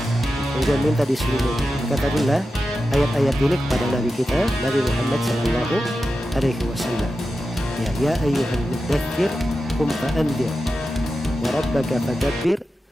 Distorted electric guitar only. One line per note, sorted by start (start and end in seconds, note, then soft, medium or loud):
0.03 0.19 A#2 medium
0.23 0.61 C#3 loud
0.61 0.80 G#2 loud
0.82 0.97 A#2 medium
1.20 1.58 A#2 loud
1.60 1.78 C#3 loud
1.78 1.94 A#2 medium
1.98 2.16 G#2 loud
2.17 2.32 A#2 medium
2.55 2.74 G#3 loud
2.75 2.90 A#2 medium
2.94 3.13 A#2 loud
3.14 3.29 A#2 medium
3.34 3.72 C#3 loud
3.71 3.90 G#2 loud
3.91 4.06 A#2 medium
4.29 4.48 A#2 loud
4.49 4.87 G#3 loud
4.88 5.45 A#2 loud
5.45 5.64 D#3 loud
5.65 6.03 A#3 loud
12.21 12.40 A#2 medium
12.21 12.40 F3 medium
12.21 12.40 A#3 medium
12.42 12.45 A#2 medium
12.42 12.45 F3 medium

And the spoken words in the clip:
Ya, kemudian minta diselimuti. Maka tarullah ayat-ayat ini kepada Nabi kita, Nabi Muhammad sallallahu alaihi wasallam. Ya, ya ayyuhal muddathir kum fa'andir. Wa rabbaka fakabbir